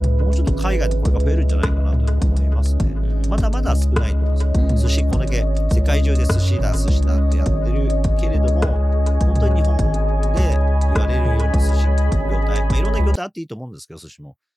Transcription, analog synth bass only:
Already playing: C#2
0.47 G#1
1.05 C#2
1.64 C#2
2.22 C#2
2.80 G#1
3.67 C#2
4.54 C#2
5.13 G#1
5.71 C#2
6.30 F#2
6.59 G#1
6.74 G#1
6.88 C#2
7.46 G#1
8.34 C#2
9.21 C#2
9.79 G#1
10.37 C#2
10.95 C#2
11.54 C#2
12.12 G#1
12.99 C#2

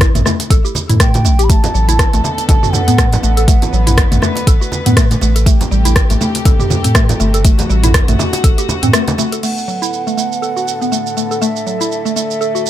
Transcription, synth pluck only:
0.15 A3
0.25 A3
0.50 A4
0.65 G4
0.89 E4
1.00 A3
1.25 A3
1.39 G4
1.50 A3
1.74 F#3
1.88 E4
2.13 A3
2.24 A3
2.49 A4
2.63 F#4
2.88 B3
2.98 A3
3.23 A3
3.37 A4
3.48 A3
3.73 F#3
3.87 E4
4.12 A3
4.22 A3
4.47 A4
4.61 F#4
4.86 B3
4.97 A3
5.22 A3
5.36 A4
5.46 A3
5.71 G3
5.85 E4
6.10 A3
6.21 A3
6.45 A4
6.60 G4
6.84 C4
6.95 A3
7.20 A3
7.34 A4
7.45 A3
7.70 G3
7.84 E4
8.08 A3
8.19 A3
8.44 A4
8.58 G4
8.83 C4
8.94 A3
9.18 A3
9.33 A4
9.43 A3
9.68 F#3
9.82 E4
10.07 A3
10.17 A3
10.42 A4
10.56 F#4
10.81 B3
10.92 A3
11.17 A3
11.31 A4
11.42 A3
11.67 F#3
11.81 E4
12.05 A3
12.16 A3
12.41 A4
12.55 F#4

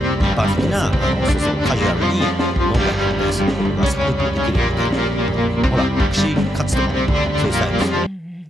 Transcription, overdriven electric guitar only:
Already playing: C3 C4
0.21 G2 G3
0.57 G2
0.93 C3 C4
1.28 D3 D4
1.66 A#2 A#3
2.01 F3 F4
2.75 G2 G3
3.83 C#3 C#4
4.54 A#2 A#3
5.63 C3 C4
6.00 G2 G3
6.37 G2
6.73 C3 C4
7.09 D3 D4
7.44 A#2 A#3
7.81 F3 F4

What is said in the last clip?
一般的な、ねあの、そうそう、カジュアルに飲んだり食べたりすることがサクッとできるみたいなこととかっていうのも、ほら、串カツとかもそういうスタイルですよね。